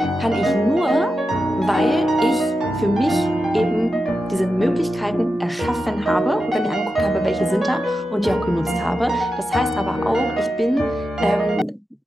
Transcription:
0.00 0.44 F#1 medium
0.00 0.44 F#2 medium
0.00 0.33 F#5 medium
0.32 0.44 F5 medium
0.43 0.85 F#3 soft
0.43 0.85 A#3 medium
0.43 0.85 C#4 medium
0.43 0.77 D#5 medium
0.77 0.88 F5 medium
0.88 1.26 F#3 soft
0.88 1.26 A#3 soft
0.88 1.27 C#4 soft
0.88 1.19 D#5 medium
1.18 1.29 C#5 medium
1.29 1.74 B0 medium
1.29 1.74 B1 medium
1.29 1.63 A#5 medium
1.62 1.74 G#5 medium
1.74 2.16 F#3 medium
1.74 2.17 B3 medium
1.74 2.17 D#4 medium
1.74 2.09 F#5 medium
2.08 2.20 A#5 medium
2.18 2.60 F#3 soft
2.18 2.60 B3 soft
2.18 2.60 D#4 soft
2.18 2.41 F5 medium
2.40 2.62 D#5 medium
2.61 3.07 C1 soft
2.61 3.08 C2 medium
2.61 2.96 A5 medium
2.96 3.09 G5 medium
3.08 3.54 F3 soft
3.08 3.54 D#4 soft
3.08 3.54 F4 medium
3.08 3.45 F5 medium
3.44 3.57 G5 medium
3.56 4.03 F3 soft
3.56 4.03 D#4 soft
3.56 4.03 F4 soft
3.56 3.93 F5 medium
3.93 4.06 D#5 medium
4.06 4.58 A#1 medium
4.06 4.58 A#2 soft
4.06 5.37 D5 medium
4.59 5.08 F3 soft
4.59 5.09 D4 soft
4.59 5.09 F4 soft
5.12 5.57 F3 soft
5.12 5.57 D4 soft
5.12 5.58 F4 soft
5.59 6.06 D#2 medium
5.59 6.06 A#4 medium
6.06 6.93 D#3 soft
6.06 6.93 A#3 soft
6.06 6.93 F#4 soft
6.06 6.42 D#5 medium
6.40 6.53 F5 medium
6.52 6.74 F#5 medium
6.73 6.95 F5 medium
6.95 7.39 D#2 medium
6.95 7.28 D#5 medium
7.26 7.39 F5 medium
7.38 8.22 F3 soft
7.38 8.22 B3 soft
7.38 8.22 G#4 soft
7.38 7.51 D#5 medium
7.50 7.62 B4 medium
7.61 7.84 C#5 medium
7.83 8.25 B4 medium
8.24 8.67 D2 medium
8.24 8.67 A#4 medium
8.67 9.48 F3 soft
8.67 9.48 A#3 soft
8.67 9.48 A#4 soft
8.67 9.10 F5 medium
9.09 9.20 A#5 medium
9.20 9.31 F#5 medium
9.32 9.52 G#5 medium
9.52 9.94 D#2 medium
9.52 10.16 F#5 medium
9.96 10.75 F#3 soft
9.96 10.75 A#3 soft
9.96 10.76 A#4 soft
10.15 10.36 F5 medium
10.36 10.78 D#5 medium
10.77 11.19 D2 medium
10.77 11.19 D5 medium
11.18 11.62 F3 soft
11.18 11.62 A#3 soft
11.18 11.62 A#4 soft
11.18 11.29 F5 medium
11.28 11.40 D5 medium
11.39 11.50 D#5 medium
11.49 11.60 F5 medium
11.59 11.62 F#5 medium

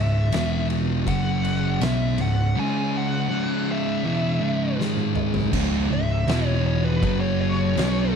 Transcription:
0.00 0.29 C#1 medium
0.00 0.25 C#2 medium
0.00 0.25 G#2 medium
0.00 0.31 C#3 medium
0.00 0.31 D#3 medium
0.00 0.32 G#3 medium
0.00 0.65 E5 loud
0.32 1.03 E1 loud
0.32 1.06 E2 medium
0.32 1.06 B2 loud
0.32 1.06 E3 loud
0.32 1.07 E3 medium
0.32 1.07 B3 medium
0.32 1.07 F#4 medium
0.32 snare loud
0.32 ride medium
0.70 ride medium
1.07 1.77 F#1 medium
1.07 1.80 F#2 medium
1.07 1.80 C#3 medium
1.07 1.80 F#3 loud
1.07 1.81 F#3 medium
1.07 1.81 C#4 medium
1.07 1.82 G#4 medium
1.07 1.82 F#5 medium
1.07 kick loud
1.07 ride loud
1.45 ride medium
1.80 2.16 B1 medium
1.80 2.17 B2 medium
1.80 4.77 C#3 medium
1.80 2.17 F#3 loud
1.80 5.50 G#3 medium
1.80 2.17 B3 loud
1.80 5.50 C#4 medium
1.80 2.20 E5 medium
1.80 snare loud
1.80 ride loud
2.18 2.53 C#1 medium
2.18 2.48 C#2 medium
2.18 2.48 G#2 medium
2.18 2.58 F#5 medium
2.18 ride medium
2.56 3.29 C#3 loud
2.56 3.29 G#3 medium
2.56 3.30 C#4 medium
2.56 2.96 G#5 loud
2.97 3.71 F#5 loud
3.31 4.04 C#2 medium
3.31 4.04 G#2 medium
3.31 4.04 C#3 loud
3.72 4.77 E5 medium
4.05 4.41 E2 medium
4.05 4.41 B2 medium
4.05 4.41 E3 loud
4.42 4.78 C#2 medium
4.42 4.78 G#2 medium
4.42 4.78 C#3 medium
4.79 5.52 G#2 medium
4.79 5.53 D#3 loud
4.79 5.53 G#3 loud
4.79 5.53 G#4 medium
4.79 snare medium
4.97 high tom medium
5.15 mid tom medium
5.34 floor tom medium
5.53 5.88 C#1 medium
5.53 5.90 C#2 medium
5.53 5.90 G#2 medium
5.53 6.27 C#3 medium
5.53 5.90 C#3 loud
5.53 6.28 D#3 medium
5.53 6.28 G#3 medium
5.53 kick loud
5.53 crash loud
5.53 crash medium
5.91 6.25 C#1 medium
5.91 6.21 C#2 medium
5.91 6.21 G#2 medium
5.91 6.48 E5 loud
6.27 6.98 E1 loud
6.27 7.02 E2 medium
6.27 7.02 B2 medium
6.27 7.01 E3 medium
6.27 7.02 E3 loud
6.27 7.01 B3 medium
6.27 7.01 F#4 medium
6.27 snare loud
6.27 crash medium
6.48 6.64 C#5 loud
6.66 6.84 C#5 medium
6.84 7.20 B4 medium
7.03 7.73 F#1 loud
7.03 7.76 F#2 medium
7.03 7.76 C#3 loud
7.03 7.76 F#3 loud
7.03 7.77 F#3 medium
7.03 8.16 C#4 medium
7.03 8.16 G#4 medium
7.03 kick loud
7.03 crash medium
7.20 7.39 C#5 medium
7.41 8.12 C#5 loud
7.77 8.12 B1 loud
7.77 8.13 B2 loud
7.77 8.13 F#3 loud
7.77 8.14 B3 loud
7.77 8.16 D#5 medium
7.77 snare loud
7.77 crash medium

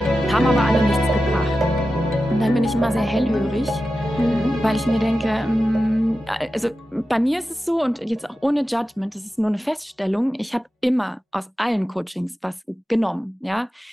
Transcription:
0.00 2.53 C#2 medium
0.00 0.39 E3 medium
0.00 0.56 A3 loud
0.00 0.22 B3 medium
0.00 0.73 C#4 medium
0.00 2.43 E4 medium
0.00 0.11 B4 loud
0.00 2.43 B4 loud
0.05 1.25 C#3 loud
0.05 0.28 C#5 loud
0.23 0.90 B3 medium
0.23 0.45 F#4 medium
0.40 1.60 E3 medium
0.40 0.63 C#4 loud
0.40 0.63 B4 medium
0.57 1.08 A3 medium
0.57 0.80 A5 loud
0.74 1.77 C#4 medium
0.74 0.97 C#5 medium
0.92 1.42 B3 medium
0.92 1.14 F#5 medium
1.09 2.98 A3 medium
1.09 1.32 C#5 medium
1.26 2.11 C#3 medium
1.26 1.49 F#4 medium
1.26 1.49 A4 medium
1.43 2.29 B3 medium
1.61 1.94 E3 loud
1.61 1.83 C#5 medium
1.61 1.83 A5 medium
1.78 2.80 C#4 medium
1.78 2.00 E5 medium
1.95 2.46 E3 medium
1.95 2.18 B4 loud
2.12 2.66 C#3 medium
2.12 2.35 C#5 medium
2.30 2.66 B3 medium
2.30 2.52 F#4 medium
2.47 2.66 E3 medium
2.47 2.69 C#4 medium
2.47 2.70 B4 medium
2.64 6.67 C#2 medium
2.64 3.15 G#3 medium
2.64 6.57 G#4 medium
2.64 6.57 C#5 medium
2.64 2.87 G#5 medium
2.82 3.84 C#4 medium
2.82 3.04 C#5 medium
2.99 3.49 A3 medium
2.99 3.21 E5 medium
3.16 4.70 G#3 medium
3.16 3.38 C#5 medium
3.33 4.18 C#3 medium
3.33 3.56 E4 medium
3.33 3.56 G#4 medium
3.50 4.36 A3 medium
3.67 4.02 D#3 medium
3.67 3.90 C#5 medium
3.67 3.90 G#5 medium
3.85 4.87 C#4 medium
3.85 4.07 D#5 medium
4.03 5.74 D#3 medium
4.03 4.25 A4 medium
4.19 5.39 C#3 medium
4.19 4.42 C#5 medium
4.37 5.05 A3 medium
4.37 4.59 E4 medium
4.54 4.76 C#4 medium
4.54 4.76 A4 medium
4.71 5.22 G#3 medium
4.71 4.94 G#5 medium
4.88 5.91 C#4 medium
4.88 5.11 C#5 medium
5.06 5.56 A3 medium
5.06 5.28 E5 medium
5.23 6.79 G#3 medium
5.23 5.45 C#5 medium
5.40 6.25 C#3 medium
5.40 5.63 E4 medium
5.40 5.63 G#4 medium
5.57 6.42 A3 medium
5.75 6.08 D#3 medium
5.75 5.97 C#5 medium
5.75 5.97 G#5 medium
5.92 7.12 C#4 medium
5.92 6.14 D#5 medium
6.09 6.79 D#3 medium
6.09 6.32 A4 medium
6.26 6.79 C#3 medium
6.26 6.49 C#5 medium
6.43 7.28 A3 medium
6.43 6.66 E4 medium
6.61 6.83 C#4 medium
6.61 6.83 A4 medium
6.78 10.81 C#2 medium
6.78 10.71 F#4 medium
6.78 10.71 A4 medium
6.78 7.01 C#6 medium
6.95 7.98 D#4 medium
6.95 7.18 D#5 medium
7.13 7.63 C#4 medium
7.13 7.35 A5 medium
7.30 9.35 A3 medium
7.30 7.52 D#5 medium
7.47 8.33 C#3 medium
7.47 7.70 F#4 medium
7.47 7.70 A4 medium
7.64 8.50 C#4 medium
7.82 8.15 D#3 medium
7.82 8.04 D#5 medium
7.82 8.04 C#6 medium
7.99 9.01 D#4 medium
7.99 8.21 F#5 medium
8.16 9.87 D#3 medium
8.16 8.38 C#5 loud
8.33 9.53 C#3 medium
8.33 8.55 D#5 medium
8.50 9.19 C#4 medium
8.50 8.73 F#4 medium
8.68 8.90 C#5 medium
8.85 9.07 C#6 medium
9.02 10.04 D#4 medium
9.02 9.25 D#5 medium
9.20 9.70 C#4 medium
9.20 9.42 A5 medium
9.37 10.93 A3 medium
9.37 9.59 D#5 medium
9.54 10.39 C#3 medium
9.54 9.76 F#4 medium
9.54 9.76 A4 medium
9.71 10.56 C#4 medium
9.88 10.22 D#3 medium
9.88 10.11 D#5 medium
9.88 10.11 C#6 medium
10.05 10.93 D#4 medium
10.05 10.28 F#5 medium
10.23 10.93 D#3 medium
10.23 10.45 C#5 medium
10.40 10.93 C#3 medium
10.40 10.62 D#5 medium
10.57 10.93 C#4 medium
10.57 10.80 F#4 medium
10.74 10.97 C#5 medium

